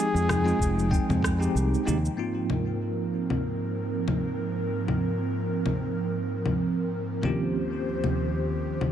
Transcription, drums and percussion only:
0.16 shaker
0.29 cross-stick, low conga, shaker
0.48 shaker
0.59 kick, shaker
0.79 shaker
0.91 kick, shaker
1.10 low conga, shaker
1.22 kick, cross-stick, shaker
1.42 shaker
1.57 shaker
1.74 shaker
1.87 low conga, shaker
2.05 shaker
2.50 low conga
3.30 low conga
4.08 low conga
4.88 low conga
5.66 low conga
6.46 low conga
7.23 low conga
8.04 low conga
8.81 low conga

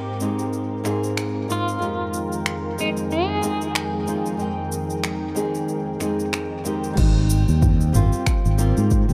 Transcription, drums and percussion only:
0.20 cabasa
0.39 cabasa
0.53 cabasa
0.85 finger snap, cabasa
1.04 cabasa
1.17 finger snap, cabasa
1.50 cabasa
1.68 cabasa
1.82 cabasa
2.13 cabasa
2.32 cabasa
2.46 finger snap, cabasa
2.78 cabasa
2.97 cabasa
3.11 cabasa
3.43 cabasa
3.61 cabasa
3.75 finger snap, cabasa
4.07 cabasa
4.26 cabasa
4.39 cabasa
4.72 cabasa
4.90 cabasa
5.04 finger snap, cabasa
5.36 cabasa
5.55 cabasa
5.68 cabasa
6.00 finger snap, cabasa
6.20 cabasa
6.33 finger snap, cabasa
6.65 cabasa
6.84 cabasa
6.97 kick, crash, cabasa
7.30 cabasa
7.48 cabasa
7.62 kick, mid tom, cabasa
7.81 cabasa
7.94 mid tom, cabasa
8.13 cabasa
8.26 finger snap, kick, cabasa
8.45 cabasa
8.59 cabasa
8.77 cabasa
8.90 kick, cabasa
9.09 mid tom, cabasa

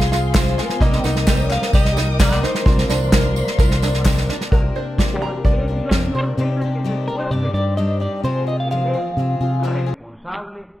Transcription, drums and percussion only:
0.00 snare
0.12 snare, tambourine
0.34 kick, snare, clap, tambourine
0.46 snare
0.58 snare, tambourine
0.69 snare
0.80 kick, snare, tambourine
0.93 snare
1.04 snare, tambourine
1.16 snare
1.27 kick, snare, clap, tambourine
1.50 snare, clap
1.62 snare
1.73 kick, snare, tambourine
1.85 snare
1.97 snare, tambourine
2.20 kick, snare, clap, tambourine
2.31 snare
2.43 snare, tambourine
2.55 snare
2.66 kick, snare, tambourine
2.78 snare
2.89 snare, tambourine
3.12 kick, snare, clap, tambourine
3.36 tambourine
3.47 snare
3.59 kick, snare, tambourine
3.71 snare
3.82 snare, tambourine
3.94 snare
4.05 kick, snare, clap, tambourine
4.17 snare
4.29 snare
4.41 snare
4.52 kick
4.98 kick, snare
5.45 kick
5.91 kick, snare

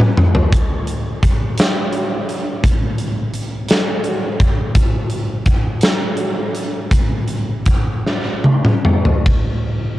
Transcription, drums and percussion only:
0.00 mid tom
0.17 mid tom
0.35 floor tom
0.53 kick, closed hi-hat
0.87 closed hi-hat
1.23 kick, closed hi-hat
1.58 snare, closed hi-hat
1.92 closed hi-hat
2.29 closed hi-hat
2.64 kick, closed hi-hat
2.98 closed hi-hat
3.34 closed hi-hat
3.69 snare, closed hi-hat
4.04 closed hi-hat
4.40 kick, closed hi-hat
4.75 kick, closed hi-hat
5.10 closed hi-hat
5.46 kick, closed hi-hat
5.81 snare, closed hi-hat
6.17 closed hi-hat
6.55 closed hi-hat
6.91 kick, closed hi-hat
7.28 closed hi-hat
7.66 kick, closed hi-hat
8.07 snare
8.44 high tom
8.65 mid tom
8.85 mid tom
9.05 floor tom
9.26 kick, ride

